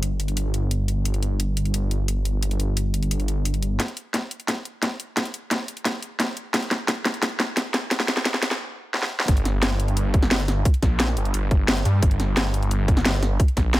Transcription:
Already playing: G1
0.03 closed hi-hat
0.20 closed hi-hat
0.28 closed hi-hat
0.37 closed hi-hat
0.54 closed hi-hat
0.71 closed hi-hat
0.88 closed hi-hat
1.05 closed hi-hat
1.14 closed hi-hat
1.23 closed hi-hat
1.40 closed hi-hat
1.57 closed hi-hat
1.65 closed hi-hat
1.74 closed hi-hat
1.91 closed hi-hat
2.08 closed hi-hat
2.25 closed hi-hat
2.43 closed hi-hat
2.51 closed hi-hat
2.60 closed hi-hat
2.77 closed hi-hat
2.94 closed hi-hat
3.03 closed hi-hat
3.11 closed hi-hat
3.20 closed hi-hat
3.28 closed hi-hat
3.45 closed hi-hat
3.54 closed hi-hat
3.62 closed hi-hat
3.80 kick, snare, closed hi-hat
3.88 closed hi-hat
3.97 closed hi-hat
4.14 kick, snare, closed hi-hat
4.31 closed hi-hat
4.40 closed hi-hat
4.48 kick, snare, closed hi-hat
4.65 closed hi-hat
4.83 kick, snare, closed hi-hat
5.00 closed hi-hat
5.17 kick, snare, closed hi-hat
5.25 closed hi-hat
5.34 closed hi-hat
5.51 kick, snare, closed hi-hat
5.68 closed hi-hat
5.77 closed hi-hat
5.85 kick, snare, closed hi-hat
6.02 closed hi-hat
6.20 kick, snare, closed hi-hat
6.37 closed hi-hat
6.54 kick, snare, closed hi-hat
6.62 closed hi-hat
6.71 snare, closed hi-hat
6.88 kick, snare, closed hi-hat
7.05 snare, closed hi-hat
7.14 closed hi-hat
7.22 kick, snare, closed hi-hat
7.40 snare, closed hi-hat
7.57 kick, snare, closed hi-hat
7.74 snare, closed hi-hat
7.91 kick, snare, closed hi-hat
8.00 snare, closed hi-hat
8.08 snare, closed hi-hat
8.17 snare
8.25 kick, snare, closed hi-hat
8.34 snare
8.43 snare, closed hi-hat
8.51 snare, closed hi-hat
8.94 snare
9.03 snare
9.20 snare
9.28 G1, kick, closed hi-hat
9.37 closed hi-hat
9.45 snare, closed hi-hat
9.63 snare, closed hi-hat
9.80 closed hi-hat
9.88 closed hi-hat
9.97 closed hi-hat
10.14 kick, closed hi-hat
10.23 snare
10.31 snare, closed hi-hat
10.40 closed hi-hat
10.48 snare, closed hi-hat
10.65 kick, closed hi-hat
10.74 closed hi-hat
10.82 A#1, kick, snare, closed hi-hat
11.00 snare, closed hi-hat
11.08 snare
11.17 G1, closed hi-hat
11.25 closed hi-hat
11.34 G1, closed hi-hat
11.51 kick, closed hi-hat
11.68 snare, closed hi-hat
11.77 closed hi-hat
11.85 G2, closed hi-hat
12.03 G1, kick, closed hi-hat
12.11 closed hi-hat
12.20 snare, closed hi-hat
12.37 snare, closed hi-hat
12.54 closed hi-hat
12.63 closed hi-hat
12.71 closed hi-hat
12.88 kick, closed hi-hat
12.97 snare
13.05 snare, closed hi-hat
13.14 closed hi-hat
13.23 snare, closed hi-hat
13.40 kick, closed hi-hat
13.48 closed hi-hat
13.57 A#1, kick, snare, closed hi-hat
13.74 snare, closed hi-hat

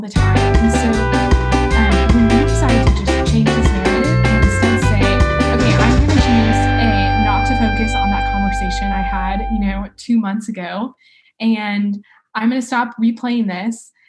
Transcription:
0.15 G1 D4 F#4, closed hi-hat
0.35 B3 D4 E4 G4, closed hi-hat
0.39 G4
0.54 D2, kick, cross-stick, closed hi-hat
0.73 B3 D4 G4, closed hi-hat
0.93 B1 G4 B4, closed hi-hat
1.12 B3 D4 G4, closed hi-hat
1.31 B1, kick, cross-stick, closed hi-hat
1.52 B3 D4 G4 B4, closed hi-hat
1.70 C2 G4 C5, closed hi-hat
1.90 C4 E4 G4, closed hi-hat
2.09 G1 E4 G4, muted clean electric guitar stroke, kick, cross-stick, closed hi-hat
2.29 C4 E4 G4, closed hi-hat
2.48 A1, closed hi-hat
2.68 C4 E4 G4, closed hi-hat
2.87 C#2, muted clean electric guitar stroke, kick, cross-stick, closed hi-hat
3.06 C4 E4 G4, closed hi-hat
3.26 D2, closed hi-hat
3.45 A3 C4 D4 F#4 A4, closed hi-hat
3.65 A1, muted clean electric guitar stroke, kick, cross-stick, closed hi-hat
3.84 A3 C4 D4 F#4 A4 C5, closed hi-hat
4.04 B1, closed hi-hat
4.23 A3 C4 D4 F#4 A4 C5, closed hi-hat
4.42 F#1, kick, cross-stick, closed hi-hat
4.61 A3 C4 D4 F#4, closed hi-hat
4.82 G1 G4 B4, closed hi-hat
5.00 B3 D4 G4 B4 D5, closed hi-hat
5.20 D2, muted clean electric guitar stroke, kick, cross-stick, closed hi-hat
5.39 B3 D4 G4, closed hi-hat
5.59 B1 B4 D5, snare
5.69 snare
5.78 B3 D4 G4, snare
5.88 snare
5.98 F#1, muted clean electric guitar stroke, kick
6.08 snare
6.16 G1 B3 D4 G4 G5, kick, crash
6.22 G4

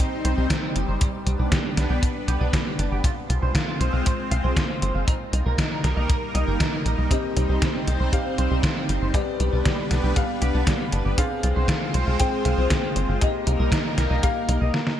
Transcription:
Already playing: G3 C4 D#4 C5
0.25 C2 C5, closed hi-hat
0.38 C2 G4
0.50 C4, kick, snare, closed hi-hat
0.63 C4
0.76 G1 G4, closed hi-hat
0.88 G1 C5
1.01 G3 B3 D4 B4, kick, closed hi-hat
1.26 C2 G3, closed hi-hat
1.39 C2 D4
1.52 G3, kick, snare, closed hi-hat
1.65 G3
1.77 C2 D4, snare, closed hi-hat
1.90 C2 G4
2.03 D4, kick, closed hi-hat
2.28 C2 G4, closed hi-hat
2.41 C2 D4
2.53 G3, kick, snare, closed hi-hat
2.66 G3
2.79 G1 D4, closed hi-hat
2.92 G1 G4
3.04 G#3 C4 F4 C5, kick, closed hi-hat
3.30 C2 F4, closed hi-hat
3.42 C2 C5
3.55 F4, kick, snare, closed hi-hat
3.68 F4
3.80 C2 C5, closed hi-hat
3.93 C2 F5
4.06 C5, kick, closed hi-hat
4.31 C2 F5, closed hi-hat
4.44 C2 C5
4.57 F4, kick, snare, closed hi-hat
4.70 F4
4.82 G1 C5, closed hi-hat
4.95 G1 F5
5.07 G3 A#3 D#4 A#4, kick, closed hi-hat
5.33 C2 D#4, closed hi-hat
5.46 C2 A#4
5.58 D#4, kick, snare, closed hi-hat
5.71 D#4
5.84 C2 A#4, snare, closed hi-hat
5.97 C2 D#5
6.09 A#4, kick, closed hi-hat
6.35 C2 D#5, closed hi-hat
6.48 G1 A#4
6.60 D#4, kick, snare, closed hi-hat
6.73 D#4
6.86 A#1 A#4, closed hi-hat
6.98 C2 D#5
7.11 C4 G4 C5 D#5, kick, closed hi-hat
7.36 C2 C4, closed hi-hat
7.49 C2 G4
7.62 C4, kick, snare, closed hi-hat
7.75 C4
7.87 C2 G4, closed hi-hat
8.00 C2 C5
8.13 C4 G4 F5, kick, closed hi-hat
8.38 C2 C5, closed hi-hat
8.51 C2 G4
8.63 C4, kick, snare, closed hi-hat
8.76 C4
8.89 G1 G4, closed hi-hat
9.02 G1 C5
9.14 G3 B3 D4 G4 B4 D5, kick, closed hi-hat
9.40 C2 G3, closed hi-hat
9.53 C2 D4
9.65 G3, kick, snare, closed hi-hat
9.78 G3
9.91 C2 D4, snare, closed hi-hat
10.04 C2 G4
10.16 B3 D4 G4 F5, kick, closed hi-hat
10.42 C2 G4, closed hi-hat
10.54 C2 D4
10.67 G3, kick, snare, closed hi-hat
10.80 G3
10.92 G1 D4, closed hi-hat
11.05 G1 G4
11.18 G#3 C4 F4 G#4 C5 F5, kick, closed hi-hat
11.43 C2 F4, closed hi-hat
11.56 C2 C5
11.68 F4, kick, snare, closed hi-hat
11.81 F4
11.94 C2 C5, closed hi-hat
12.07 C2 F5
12.20 C4 G#4 C5 G5, kick, closed hi-hat
12.45 C2 F5, closed hi-hat
12.58 C2 C5
12.70 F4, kick, snare, closed hi-hat
12.83 F4
12.96 G1 C5, closed hi-hat
13.09 G1 F5
13.21 G3 A#3 D#4 G4 A#4 D#5, kick, closed hi-hat
13.47 C2 D#4, closed hi-hat
13.60 C2 A#4
13.72 D#4, kick, snare, closed hi-hat
13.85 D#4
13.98 C2 A#4, snare, closed hi-hat
14.10 C2 D#5
14.23 A#3 G4 A#4 F5, kick, closed hi-hat
14.48 C2 D#4, closed hi-hat
14.61 C2 D#5
14.74 snare
14.87 snare

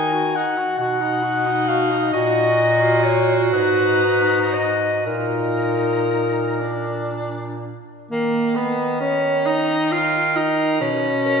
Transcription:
Already playing: D#3 D#4 G#5
0.13 F#4
0.35 D#4 F#5
0.58 F#4
0.78 B2 D#4 F#4 F#5
1.01 D#4
1.23 F#4
1.46 D#4
1.68 F#4 F5
1.91 D#4
2.13 A#2 F#4 D#5
2.82 F4
3.03 C#5
3.52 G#2 D#4 B4
4.54 D#5
5.06 A#2 D#4 F4 A#4
6.60 D4
8.11 D#3 A#3 D#5
8.56 B3
9.01 C#4
9.46 D#4 A#4 D#5
9.92 F4
10.36 D#4
10.81 B2 C#4 B4
11.25 A#4

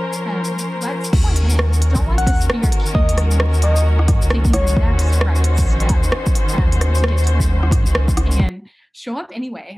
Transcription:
Already playing: F3 C#4 A#4 C5
0.13 shaker
0.45 shaker
0.59 shaker
0.82 shaker
1.04 shaker
1.13 D#2 D#3 C#4 F#4 A#4, kick, crash
1.36 open hi-hat
1.50 shaker
1.59 cross-stick
1.73 shaker
1.82 open hi-hat
1.95 kick, shaker
2.04 A#1
2.18 F#5, open hi-hat
2.27 D#2, kick, open hi-hat
2.41 shaker
2.50 cross-stick
2.63 kick, shaker
2.72 open hi-hat
2.86 shaker
2.95 D#2 D#5, kick
3.09 open hi-hat
3.18 cross-stick, open hi-hat
3.31 shaker
3.40 cross-stick
3.54 shaker
3.62 D#5, open hi-hat
3.76 shaker
3.99 cross-stick
4.08 G#2, kick, cross-stick, open hi-hat
4.22 C#2, shaker
4.30 cross-stick
4.45 kick, shaker
4.53 C#5, cross-stick, open hi-hat
4.67 shaker
4.76 D#2 C5, kick
4.99 open hi-hat
5.13 shaker
5.21 cross-stick
5.36 shaker
5.44 open hi-hat
5.58 kick, shaker
5.67 A#1
5.80 open hi-hat
5.89 D#2, kick, open hi-hat
6.04 shaker
6.12 cross-stick
6.26 kick, shaker
6.35 open hi-hat
6.49 shaker
6.58 D#2, kick
6.72 open hi-hat
6.81 cross-stick, open hi-hat
6.95 shaker
7.04 cross-stick
7.18 shaker
7.27 open hi-hat
7.40 kick, shaker
7.63 cross-stick
7.71 G#2, kick, cross-stick, open hi-hat
7.85 C#2, shaker
7.95 C#2, cross-stick
8.08 kick, shaker
8.17 cross-stick, open hi-hat
8.31 shaker
8.39 C#2 C#3 C4 F4 G#4, kick

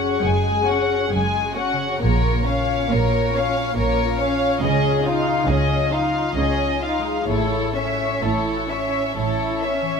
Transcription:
Already playing: F#2 C#4 F#4 G#4 C#5 F#5
0.19 F#1 F#2 G#3 F#4 G#4
0.26 G#5
0.52 G#4
0.63 F#4
0.67 C#4 F#5
0.81 F#4
1.09 F#1 F#2 G#3 C#4 G#4
1.15 G#5
1.42 F#4
1.53 C#4 F#4
1.60 F#5
1.72 C#3
2.00 A#1 A#2 A#3 A#4 C#5
2.32 F4
2.45 C#4 C#5
2.49 F5
2.62 F#4
2.90 A#1 A#2 A#3 F4 A#4 C#5
3.20 F#4
3.33 C#4 C#5 F5
3.49 F4
3.76 A#1 A#2 A#3 C#4 A#4 C#5
4.05 F4
4.18 C#4 C#5
4.24 F5
4.61 C#2 C#3 C#4 G#4 D#5
4.91 F4
5.05 D#4 F4
5.09 F5
5.20 F#4
5.46 C#2 C#3 C#4 F4 G#4
5.51 D#5
5.77 F#3
5.91 D#4 F4 F5
6.07 F4
6.36 C#2 C#3 C#4 D#4 G#4 D#5
6.68 F4
6.83 D#4 F4 F5
6.99 G#3
7.29 A1 A2 E4 A4 C#5
7.61 E4
7.74 C#4 C#5 E5
7.93 F#4
8.21 A1 A2 E4 A4 C#5
8.25 E4
8.56 F#4
8.70 C#4 C#5 E5
8.88 E4
9.16 A1 A2 C#4 E4 A4 C#5
9.51 E4
9.63 C#4 C#5 E5
9.82 E3

